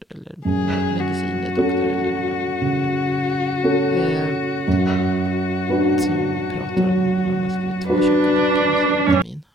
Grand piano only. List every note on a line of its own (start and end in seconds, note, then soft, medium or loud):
0.45 1.52 F#2 soft
1.57 2.56 C#4 soft
1.57 2.57 F#4 soft
1.57 2.57 A4 soft
2.61 4.26 C#3 soft
3.64 4.63 C#4 soft
3.64 4.63 F#4 soft
3.64 4.63 A4 soft
4.68 5.67 F#2 soft
5.69 6.73 D4 soft
5.69 6.73 F#4 soft
5.69 6.73 B4 soft
6.76 8.61 F#3 soft
7.89 9.03 D4 soft
7.89 9.03 F#4 soft
7.89 9.03 B4 soft
9.07 9.22 F#2 soft